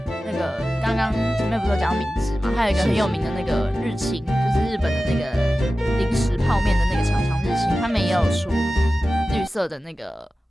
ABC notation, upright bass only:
X:1
M:4/4
L:1/8
Q:"Swing" 1/4=228
K:Gm
V:1 name="Upright bass" clef=bass
F,,4 C,,4 | A,,,4 D,,4 | G,,,4 D,,4 | G,,,2 G,,,2 A,,,2 B,,,2 |
[K:Cm] C,,2 D,, z E,,2 D,, z | C,,2 B,,,2 A,,,2 G,,,2 | F,,,2 G,,,2 A,,,2 C,,2 | B,,,2 F,, z G,,2 F,,2 |
E,,2 D,,2 E,,2 D,, z |]